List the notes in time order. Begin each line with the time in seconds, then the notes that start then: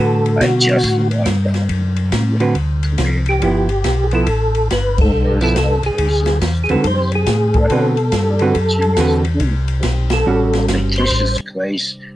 Already playing: D3
0.00 A2 F#4 A4 B4
0.26 ride
0.41 B2 F#4, kick, snare, hi-hat pedal, ride
0.69 ride
0.84 A2, kick, ride
1.11 ride
1.26 G2, kick, snare, hi-hat pedal, ride
1.54 snare, ride
1.69 F#2, kick, ride
1.96 ride
2.12 A2, kick, snare, hi-hat pedal, ride
2.40 D3 C4 F#4 B4, ride
2.55 D2, kick, ride
2.83 ride
2.98 C2, kick, snare, hi-hat pedal, ride
3.26 G4, ride
3.42 G1 F3 B3 E4, kick, ride
3.69 ride
3.84 B1, kick, snare, hi-hat pedal, ride
4.04 G#4
4.11 F3 B3 E4 A4, ride
4.27 A1, kick, ride
4.55 ride
4.71 G1 B4, kick, snare, hi-hat pedal, ride
4.98 A4, kick, crash
5.13 B1
5.41 F3 B3 E4 A4, ride
5.56 C2 A4, kick, snare, hi-hat pedal, ride
5.83 C2 G#4, ride
5.98 D2, kick, ride
6.26 snare, ride
6.42 E2, kick, snare, hi-hat pedal, ride
6.64 G#4
6.69 E2 D3 C4 F#4 A4 B4, ride
6.84 F#2 C5, kick, ride
7.12 G#4, ride
7.26 A2, kick, snare, hi-hat pedal, ride
7.54 A4, kick, ride
7.70 B2 D3 C4 F#4 B4, kick, ride
7.97 ride
8.12 G2, kick, snare, hi-hat pedal, ride
8.39 D3 C4 F#4 B4, ride
8.55 F#2, kick, ride
8.82 ride
8.97 E2 D3 C4 F#4 B4, kick, snare, hi-hat pedal, ride
9.25 ride
9.40 C2, kick, ride
9.68 ride
9.83 B1, kick, snare, hi-hat pedal, ride
10.10 A4, snare, ride
10.26 A1 G3 C#4 F#4
10.53 snare, ride
10.68 G1, kick, snare, hi-hat pedal, ride
10.96 C5, ride
11.10 A1, kick, ride
11.38 ride